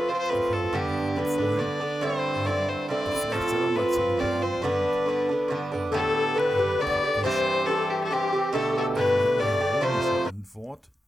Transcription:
Already playing: bouzouki C4
0.09 bouzouki C4 F4, fiddle C5
0.13 bouzouki F3, fiddle C5
0.19 fiddle C5
0.29 bouzouki A2 F3 C4 F4, fiddle B4
0.53 fiddle A4
0.73 bouzouki G2 D3 B3 D4, fiddle G4
1.16 bouzouki G2 D3 B3 D4, fiddle B4
1.38 bouzouki D3 B3 D4
1.58 bouzouki G2 D3 B3 D4, fiddle D5
1.80 bouzouki D3 B3 D4
2.01 bouzouki G2 D3 C4 E4, fiddle C5
2.45 bouzouki G2 D3 C4 E4, fiddle D5
2.69 fiddle C5
2.89 bouzouki G2 D3 C4 E4, fiddle D5
3.13 bouzouki D3 C4 E4
3.32 bouzouki A2 F3 C4 F4, fiddle A4
3.75 bouzouki A2 F3 C4 F4, fiddle B4
3.97 bouzouki F3 C4 F4
4.17 bouzouki A2 F3 C4 F4, fiddle D5
4.42 bouzouki F3 C4 F4, fiddle C5
4.62 bouzouki G2 D3 B3 D4, fiddle B4
5.06 bouzouki G2 D3 B3 D4
5.29 bouzouki D3 B3 D4
5.48 bouzouki G2 D3 B3 D4
5.72 bouzouki D3 B3 D4
5.91 bouzouki A2 D3 B3 G4, accordion A4, fiddle A4
6.14 accordion A4
6.34 bouzouki A2 D3 B3 G4, accordion B4, fiddle B4
6.59 bouzouki D3 B3 G4
6.79 bouzouki A2 D3 B3, accordion D5, fiddle D5
6.84 bouzouki G4
7.03 bouzouki D3 B3 G4
7.23 bouzouki G2 E3 C4 G4, accordion C5, fiddle C5
7.66 bouzouki G2 E3 C4, fiddle A4, accordion A4
7.70 bouzouki G4
7.90 fiddle G4, accordion G4
8.03 fiddle A4
8.09 bouzouki G2 E3 C4, accordion G4, fiddle G4
8.14 bouzouki G4
8.33 bouzouki E3 C4 G4
8.53 bouzouki B2 D3 A3 G4, accordion A4, fiddle A4
8.76 accordion A4, fiddle A4
8.95 bouzouki B2 D3 A3 G4, fiddle B4, accordion B4
9.38 bouzouki B2 D3 A3 G4, accordion D5, fiddle D5
9.61 bouzouki D3 A3 G4
9.81 bouzouki C3 F3 A3 F4, fiddle C5, accordion C5
10.25 bouzouki C3 F3 A3 F4, accordion B4, fiddle B4

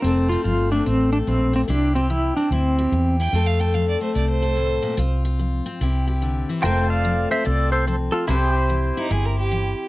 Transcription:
0.02 fingered electric bass F1, steel-string acoustic guitar F2 A3 C4 A4, pedal steel guitar C4
0.29 steel-string acoustic guitar C4, pedal steel guitar F4
0.44 fingered electric bass G1, steel-string acoustic guitar F3, pedal steel guitar F4
0.72 steel-string acoustic guitar A3, pedal steel guitar D4
0.86 fingered electric bass A1, steel-string acoustic guitar C3 C4, pedal steel guitar C4
1.12 pedal steel guitar D4, steel-string acoustic guitar A4
1.27 fingered electric bass A#1, steel-string acoustic guitar A2, pedal steel guitar C4
1.53 steel-string acoustic guitar A#2, pedal steel guitar C4
1.68 fingered electric bass C2, steel-string acoustic guitar C3 C4 E4 G4, pedal steel guitar D4
1.95 pedal steel guitar C4, steel-string acoustic guitar G4
2.10 steel-string acoustic guitar E3, pedal steel guitar E4
2.37 steel-string acoustic guitar C4, pedal steel guitar D4
2.51 fingered electric bass D2, steel-string acoustic guitar G2 E4, pedal steel guitar C4
2.78 steel-string acoustic guitar G4
2.92 fingered electric bass E2, steel-string acoustic guitar E3
3.20 steel-string acoustic guitar E4, fiddle G5
3.33 fingered electric bass F2, steel-string acoustic guitar F2 A3 C4 A4
3.47 fiddle F5
3.60 steel-string acoustic guitar A4, fiddle G5
3.74 steel-string acoustic guitar F3, fiddle F5
3.89 fiddle D5
4.01 steel-string acoustic guitar A3, fiddle C5
4.15 fingered electric bass C2, steel-string acoustic guitar C3 C4, fiddle D5
4.29 fiddle C5
4.42 steel-string acoustic guitar A4
4.57 steel-string acoustic guitar A2
4.82 steel-string acoustic guitar A#2
4.97 fingered electric bass C2, steel-string acoustic guitar C3 C4 F4
5.25 steel-string acoustic guitar F4
5.39 steel-string acoustic guitar F3
5.66 steel-string acoustic guitar C4
5.81 fingered electric bass C2, steel-string acoustic guitar C3 C4 E4 G4
6.08 steel-string acoustic guitar G4
6.22 steel-string acoustic guitar D3
6.49 steel-string acoustic guitar E3
6.62 fingered electric bass F1, steel-string acoustic guitar F2 A3 C4 A4, pedal steel guitar F4 A#4 C5 G5
6.83 pedal steel guitar A4
6.90 pedal steel guitar D5 F5
7.05 steel-string acoustic guitar F3
7.31 steel-string acoustic guitar C4, pedal steel guitar C5 E5
7.45 fingered electric bass C2, steel-string acoustic guitar C3, pedal steel guitar A4 D5
7.72 pedal steel guitar A4 C5
7.87 steel-string acoustic guitar F3, pedal steel guitar A4 C5
8.12 pedal steel guitar F4 A4
8.28 fingered electric bass C2, steel-string acoustic guitar C3 C4 E4 G4, pedal steel guitar E4 G4 A4 C5
8.54 pedal steel guitar G4
8.69 steel-string acoustic guitar E3
8.97 fiddle D#4, steel-string acoustic guitar E4
9.11 fingered electric bass G1, steel-string acoustic guitar G2, fiddle G#4
9.25 fiddle A#4
9.38 fiddle G4
9.52 steel-string acoustic guitar E3

